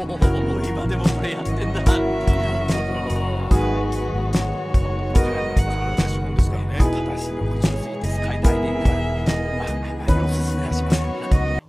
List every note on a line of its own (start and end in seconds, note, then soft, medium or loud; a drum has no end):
0.00 0.19 E1 loud
0.00 0.19 D#3 medium
0.00 0.18 F#3 medium
0.00 0.19 B3 medium
0.00 0.14 C#4 medium
0.00 0.19 C#4 medium
0.00 0.14 D#4 medium
0.00 0.19 F#4 medium
0.00 0.14 B4 medium
0.00 downlifter medium
0.21 0.80 F#1 medium
0.21 1.41 C#3 medium
0.21 3.48 E3 medium
0.21 6.76 F#3 medium
0.21 3.47 A#3 medium
0.21 3.48 C#4 medium
0.21 1.78 E4 medium
0.21 1.78 F#4 medium
0.21 6.76 F#4 medium
0.21 1.78 A#4 medium
0.21 kick medium
0.21 closed hi-hat medium
0.26 0.62 A#4 medium
0.64 0.85 A#4 medium
0.64 closed hi-hat medium
0.84 1.22 A#1 medium
1.04 snare loud
1.04 closed hi-hat medium
1.08 1.50 C#5 medium
1.45 2.24 G#1 medium
1.45 1.88 D#5 medium
1.45 closed hi-hat medium
1.86 3.42 E4 medium
1.86 3.43 F#4 medium
1.86 3.43 A#4 medium
1.86 2.74 E5 loud
1.86 kick loud
1.86 closed hi-hat loud
2.27 3.06 F#1 medium
2.27 kick medium
2.27 closed hi-hat medium
2.68 3.32 D#5 medium
2.68 snare medium
2.68 closed hi-hat medium
3.10 3.48 F#1 medium
3.10 closed hi-hat medium
3.50 4.09 G#1 medium
3.50 4.70 G#2 medium
3.50 4.70 D#3 medium
3.50 6.77 D#3 medium
3.50 6.77 G#3 medium
3.50 5.07 B3 medium
3.50 6.77 B3 medium
3.50 5.07 F#4 medium
3.50 5.07 G#4 medium
3.50 3.91 B4 loud
3.50 kick medium
3.50 closed hi-hat medium
3.92 4.32 B4 medium
3.92 closed hi-hat medium
4.14 4.52 G#1 medium
4.33 5.19 C#5 medium
4.33 snare loud
4.33 closed hi-hat medium
4.74 5.53 F#1 medium
4.74 kick medium
4.74 closed hi-hat medium
5.14 6.71 B3 medium
5.14 6.71 F#4 medium
5.14 6.71 A#4 medium
5.14 5.60 D#5 loud
5.14 kick loud
5.14 closed hi-hat loud
5.57 5.95 G#1 loud
5.57 6.40 F#5 loud
5.57 kick medium
5.57 closed hi-hat medium
5.97 6.36 F#1 medium
5.97 snare medium
5.97 closed hi-hat medium
6.39 6.80 F#1 medium
6.39 kick medium
6.39 closed hi-hat medium
6.79 7.38 E1 loud
6.79 7.99 B2 medium
6.79 10.06 E3 medium
6.79 10.05 G#3 medium
6.79 11.59 B3 medium
6.79 8.35 D#4 medium
6.79 8.36 E4 medium
6.79 8.36 G#4 medium
6.79 10.06 G#4 medium
6.79 7.19 B4 medium
6.79 kick medium
6.79 closed hi-hat medium
7.21 7.64 B4 medium
7.21 closed hi-hat medium
7.41 7.80 G#1 medium
7.62 8.03 C#5 medium
7.62 snare loud
7.62 closed hi-hat medium
8.03 8.81 F#1 medium
8.03 8.42 D#5 medium
8.03 closed hi-hat medium
8.43 10.00 B3 medium
8.43 10.00 E4 medium
8.43 10.01 A#4 medium
8.43 9.28 E5 loud
8.43 kick loud
8.43 closed hi-hat loud
8.85 9.68 E1 loud
8.85 kick medium
8.85 closed hi-hat medium
9.26 9.88 D#5 medium
9.26 snare loud
9.26 closed hi-hat medium
9.67 10.06 C#2 medium
9.67 closed hi-hat medium
10.08 10.66 D#2 medium
10.08 11.59 D#3 medium
10.08 11.28 D#3 medium
10.08 11.59 F#3 medium
10.08 11.59 C#4 medium
10.08 11.59 D#4 medium
10.08 11.59 F#4 medium
10.08 10.46 B4 medium
10.08 11.59 B4 medium
10.08 kick medium
10.08 closed hi-hat medium
10.49 10.92 B4 medium
10.49 closed hi-hat medium
10.71 11.09 D#2 medium
10.90 11.33 C#5 medium
10.90 snare loud
10.90 closed hi-hat medium
11.31 11.59 C#2 medium
11.31 11.59 D#5 loud
11.31 kick medium
11.31 closed hi-hat medium